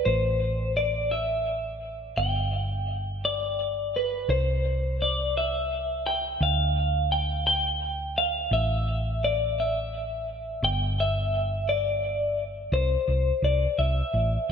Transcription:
0.05 A1 C5
0.77 D5
1.11 E5
2.17 G1 G5
3.25 D5
3.96 B4
4.29 C2 C5
5.02 D5
5.38 E5
6.07 G5
6.41 D2 F5
7.12 G5
7.47 G5
8.18 F5
8.51 A1 E5
9.24 D5
9.60 E5
10.63 G1 G5
11.00 E5
11.69 D5
12.72 C2 C5
13.08 C2
13.42 C2 D5
13.78 C2 E5
14.14 A1

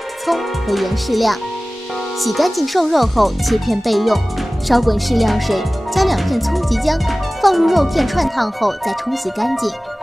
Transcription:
Already playing: riser
0.01 cabasa
0.09 open hi-hat
0.24 cabasa
0.32 B3 F#4 G#4 A#4, closed hi-hat, cabasa
0.47 cabasa
0.54 kick, open hi-hat
0.68 cabasa
0.77 snare, open hi-hat, cabasa
0.91 kick, cabasa
0.99 open hi-hat
1.14 closed hi-hat, cabasa
1.90 B3 F#4 G#4 A#4
2.35 B3 F#4 G#4 A#4
3.02 F#1, kick, closed hi-hat, crash, cabasa
3.16 cross-stick, cabasa
3.25 open hi-hat
3.39 F#5, kick, closed hi-hat, cabasa
3.48 snare, closed hi-hat, cabasa
3.62 A5, cabasa
3.70 open hi-hat
3.85 cabasa
3.92 A3 E4 F#4 G#4, closed hi-hat, cabasa
4.07 F#5, cabasa
4.15 F#2 F#5, kick, cross-stick, open hi-hat
4.30 F#1, cabasa
4.38 snare, open hi-hat, cabasa
4.52 F#1, kick, cabasa
4.60 E1, open hi-hat
4.75 cross-stick, closed hi-hat, cabasa
4.83 F#1, kick, closed hi-hat, cabasa
4.97 cross-stick, cabasa
5.05 F#5, open hi-hat
5.20 F#5, closed hi-hat, cabasa
5.28 snare, closed hi-hat, cabasa
5.42 E5, cabasa
5.50 A3 E4 F#4 G#4 E5, open hi-hat
5.65 kick, cabasa
5.73 closed hi-hat, cabasa
5.88 cabasa
5.96 F#1 A3 E4 F#4 G#4 E5, kick, cross-stick, open hi-hat
6.10 cabasa
6.18 F#2, snare, open hi-hat, cabasa
6.33 cabasa
6.41 C#2, open hi-hat
6.55 cross-stick, closed hi-hat, cabasa
6.63 F#1, kick, closed hi-hat, cabasa
6.78 cross-stick, cabasa
6.86 open hi-hat
7.00 F#5, kick, closed hi-hat, cabasa
7.09 snare, closed hi-hat, cabasa
7.23 A5, cabasa
7.31 open hi-hat
7.46 cabasa
7.54 G#3 A3 E4 F#4, closed hi-hat, cabasa
7.68 F#5, cabasa
7.76 F#2 F#5, kick, cross-stick, open hi-hat
7.91 F#1, cabasa
7.99 snare, open hi-hat, cabasa
8.13 F#1, kick, cabasa
8.21 E1, open hi-hat

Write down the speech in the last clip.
葱和盐适量。洗干净瘦肉后切片备用，烧滚适量水，加两片葱及姜，放入肉片串烫后再冲洗干净。